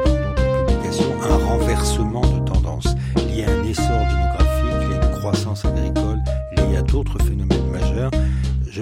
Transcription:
<<
  \new Staff \with { instrumentName = "Analog synth lead" } { \time 7/8 \key c \minor \tempo 4 = 97 d''8 c''8 bes'8 bes'4 aes'8. r16 | r2 bes'8 f''4 | ees''2 r4. | r2. r8 | }
  \new Staff \with { instrumentName = "Synth arpeggio sound" } { \time 7/8 \key c \minor ees'4 f'8 f'8 ees'8 ees'4 | ees'4 f'8 f'8 ees'8 ees'4 | ees'4 f'8 f'8 ees'8 ees'4 | ees'4 f'8 f'8 ees'8 ees'4 | }
  \new Staff \with { instrumentName = "Grand piano" } { \time 7/8 \key c \minor r4 <c aes ees' f'>4 <c aes ees' f'>4. | <c bes ees'>8 r4 <c bes ees'>8 r4. | r8 <c bes ees'>8 r4 <c bes ees'>8 g''8 ees''8 | <c g bes>8 r4 <c g bes>8 r4. | }
  \new Staff \with { instrumentName = "Upright bass" } { \clef bass \time 7/8 \key c \minor c,8 c,8 f,4 c,4. | c,8 bes,,8 c,4 ees,8 c,4 | c,8 c,8 g,4 c,4. | c,8 g,,8 c,4 c,8 c,4 | }
  \new DrumStaff \with { instrumentName = "Drums" } \drummode { \time 7/8 <hh bd>8 <hh bd sn>8 <hh bd sn>8 <hh sn>8 <hh bd sn>8 hh8 hh8 | <hh bd>8 <hh bd>8 <hh bd>8 <hh sn>8 <hh bd>8 hh8 hh8 | <hh bd>8 hh8 <hh bd>8 <hh sn>8 <hh bd>8 <hh sn>8 hh8 | <hh bd>8 <hh bd>8 <hh bd>8 <hh sn>8 <hh bd>8 hh8 <hh sn>8 | }
>>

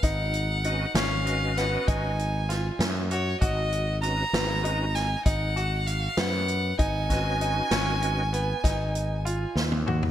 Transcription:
<<
  \new Staff \with { instrumentName = "Violin" } { \time 11/8 \key gis \dorian \tempo 4 = 98 fis''4. eis''4 fis''8 gis''4. r8 cis''8 | dis''4 ais''4. gis''8 fis''4 eis''8 fis''4 | gis''1~ gis''8 r4 | }
  \new Staff \with { instrumentName = "Tonewheel organ" } { \time 11/8 \key gis \dorian r4 <cis' fis' b' dis''>8 r8 <cis' fis' b' dis''>4. r2 | r4 <cis' fis' b' dis''>8 r8 <cis' fis' b' dis''>8 r2. | r8 <cis' fis' b' dis''>4. <cis' fis' b' dis''>8 r2. | }
  \new Staff \with { instrumentName = "Grand piano" } { \time 11/8 \key gis \dorian dis'4 dis'8 cis'4 b8 dis'4 eis'4 fis'8 | fis'4 r8 b8 dis'4 dis'8 fis'4 b4 | dis'4 dis'8 cis'4 b8 dis'4 eis'4 fis'8 | }
  \new Staff \with { instrumentName = "Fretless electric bass" } { \clef bass \time 11/8 \key gis \dorian gis,,4. gis,,4. gis,,4. fis,4 | gis,,4. gis,,4. gis,,4. fis,4 | gis,,4. gis,,4. gis,,4. dis,4 | }
  \new DrumStaff \with { instrumentName = "Drums" } \drummode { \time 11/8 <hh bd>8 hh8 hh8 <hh sn>8 hh8 <hh sn>8 <hh bd>8 hh8 <hh sn>8 <hh sn>8 hh8 | <hh bd>8 hh8 hh8 <hh sn>8 hh8 <hh sn>8 <hh bd>8 hh8 hh8 <hh sn>8 hh8 | <hh bd>8 <hh bd sn>8 hh8 <hh sn>8 hh8 hh8 <hh bd sn>8 hh8 hh8 sn16 tommh16 toml16 tomfh16 | }
>>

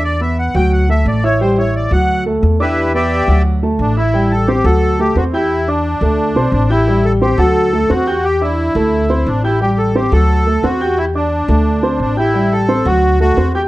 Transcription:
<<
  \new Staff \with { instrumentName = "Grand piano" } { \time 4/4 \key d \mixolydian \tempo 4 = 176 <d' d'' d'''>8 <b b' b''>4 <fis fis' fis''>4 <a a' a''>4 <e' e'' e'''>8 | <g g' g''>8 <e' e'' e'''>4 <fis fis' fis''>4 <a a' a''>4 <d' d'' d'''>8~ | <d' d'' d'''>8 <b b' b''>4 <fis fis' fis''>4 <a a' a''>4 <e' e'' e'''>8 | <g g' g''>4 <c' c'' c'''>8 <fis fis' fis''>4 <a a' a''>8 <c' c'' c'''>8 <g' g'' g'''>8~ |
<g' g'' g'''>8 <d' d'' d'''>4 <a a' a''>4 <c' c'' c'''>4 <g' g'' g'''>8 | <g g' g''>4 <c' c'' c'''>8 <fis fis' fis''>4 <a a' a''>8 <c' c'' c'''>8 <g' g'' g'''>8~ | <g' g'' g'''>8 <d' d'' d'''>4 <a a' a''>4 <c' c'' c'''>4 <g' g'' g'''>8 | <g g' g''>4 <c' c'' c'''>8 <fis fis' fis''>4 <a a' a''>8 <c' c'' c'''>8 <g' g'' g'''>8~ |
<g' g'' g'''>8 <d' d'' d'''>4 <a a' a''>4 <c' c'' c'''>4 <g' g'' g'''>8 | <g g' g''>4 <c' c'' c'''>8 <fis fis' fis''>4 <a a' a''>8 <c' c'' c'''>8 <g' g'' g'''>8 | }
  \new Staff \with { instrumentName = "Accordion" } { \time 4/4 \key d \mixolydian d''8 e''8 fis''8 g''8 fis''8 e''8 d''8 cis''8 | c''8 cis''8 d''8 fis''4 r4 <e' g' b' e''>8~ | <e' g' b' e''>8 <g' d'' e'' g''>4. r4 d'8 e'8~ | e'8 a'8 g'8 a'4 g'8 fis'8 e'8~ |
e'8 d'2~ d'8 d'8 e'8~ | e'8 a'8 g'8 a'4. fis'4 | g'8 e'2~ e'8 d'8 e'8 | g'8 a'8 g'8 a'4. fis'4 |
e'8 d'2~ d'8 d'8 e'8~ | e'8 a'4 fis'4 fis'4 g'8 | }
  \new Staff \with { instrumentName = "Upright bass" } { \clef bass \time 4/4 \key d \mixolydian e,4. d,4. a,,4~ | a,,4. d,4. e,4~ | e,4. d,4. a,,4~ | a,,4. d,4. e,4~ |
e,4. d,4 b,,8 a,,4~ | a,,4. d,4. e,4~ | e,4. d,4. a,,4~ | a,,4. d,4. e,4~ |
e,4. d,4. a,,4~ | a,,4. d,4. e,4 | }
>>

